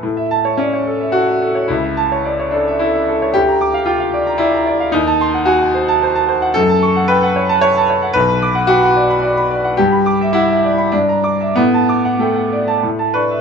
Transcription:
0.03 A2
0.17 E5
0.31 A5
0.45 C#5
0.57 C#4 D5
0.73 C#5
0.87 A4
1.01 E5
1.12 F#4 A4
1.28 E5
1.42 A4
1.55 C#5
1.68 C#2 E4
1.84 E5
1.97 A5
2.12 C#5
2.26 D5
2.40 C#5
2.51 D4 A4
2.68 E5
2.79 E4 A4
2.95 E5
3.09 A4
3.22 C#5
3.34 D2 G4
3.48 A#5
3.61 D6
3.74 F5
3.86 F4 G5
4.00 F5
4.14 D5
4.27 A#5
4.38 E4 D5
4.54 A#5
4.67 D5
4.80 F5
4.92 D#2 D#4
5.07 A5
5.21 C6
5.34 F#5
5.45 F#4 G#5
5.61 F#5
5.74 C5
5.88 A5
6.03 C5
6.15 A5
6.29 C5
6.42 F#5
6.54 F#2 A4
6.69 A5
6.83 C#6
6.96 F#5
7.08 B4 G5
7.23 F#5
7.36 C#5
7.49 A5
7.61 C#5
7.77 A5
7.90 C#5
8.02 F#5
8.13 B1 B4
8.29 B5
8.42 D6
8.55 F#5
8.67 F#4 G5
8.83 F#5
8.96 D5
9.10 B5
9.23 D5
9.37 B5
9.51 D5
9.64 F#5
9.77 G2 G4
9.92 B5
10.06 D6
10.21 E5
10.33 E4 F#5
10.50 E5
10.65 D5
10.78 B5
10.92 G2 D4
11.09 A#5
11.24 D6
11.41 E5
11.56 A2 B3
11.74 A5
11.89 D6
12.05 F#5
12.19 A3 G5
12.36 F#5
12.53 D5
12.68 A5
12.83 A2
12.99 A5
13.14 D4 B4 C#6
13.31 E5

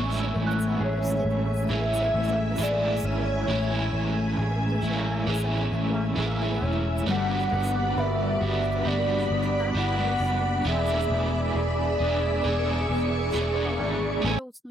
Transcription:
Already playing: A1 A2 E3 G#3 C#4 E4 G#4 E5 G#5 C#6
0.20 E6
0.36 A1 A3
0.47 F#6
0.80 A1 G#4 C#5
1.25 A1 A3
1.69 A1 E3 G#3 C#4 G#4
1.73 E4 E5
2.14 A1 A3
2.58 A1 E3 G#3 G#4
2.63 E4 D5
3.03 G#1 C#4 C#5
3.48 A1 A2 E3 G#3 C#4 E4
3.93 A1 A3
4.38 A1 G#4
4.82 A1 A3 C#4 E4
4.88 G#3
5.27 A1 E3 G#3 C#4 G#4
5.32 E4
5.72 A1 A3
6.16 A1 E3 G#3 C#4 G#4
6.21 E4
6.62 E1 C#4
7.06 G1 G3 B3 D4 F#4 D5 F#5 B5
7.10 F#5
7.53 G1 B3
7.96 G1 F#4 B4 E5 B5
8.40 G1 B3 D4 F#4
8.46 B3
8.85 G1 G3 B3 D4 F#4 D5
8.90 F#4
9.31 G1 B3
9.74 G1 G3 B3 E4 F#5
9.78 D4 F#4
9.99 F#4
10.20 F#1 D4
10.65 E1 E2 E3 B3 D4 G#4 E5
10.69 G#4
11.10 E1 B3
11.55 E1 G#4 D5
11.99 E1 B3 D4 G#4
12.04 B3
12.44 E1 E3 B3 D4 G#4 C#6
12.49 G#4
12.89 E1 B3
13.33 E1 E3 B3 D4 G#4
13.38 G#4
13.79 G#1 D4
14.22 A1 A2 A3 C#4 E5 G#5 C#6
14.27 E4 G#4

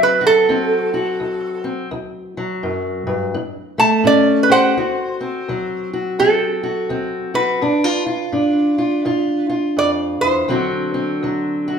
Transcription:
Already playing: D2 F#3 C4
0.03 B4
0.21 F#4
0.27 A4
0.49 D2 C4
0.94 F#4
1.20 D2
1.64 C4
1.91 D2
2.37 F#3
2.63 F#2
3.07 G2
3.34 A2
3.78 A3 A5
4.04 A2 C#4 D5
4.43 B4
4.50 G4 C5 F#5
4.77 D2 F#4
5.21 C4
5.48 D2 F#3
5.93 F#4
6.19 D2 C4 A4
6.63 F#4
6.89 D2 C4
7.34 F#4 B4
7.61 G2 D4
7.84 F4
8.06 F4
8.32 G2 D4
8.78 F4
9.05 G2 F4
9.49 F4
9.77 F2 D5
10.21 E2 C5
10.48 D2 D3 F#3 C4 F#4
10.94 C4
11.23 D2 F#3
11.68 F#4

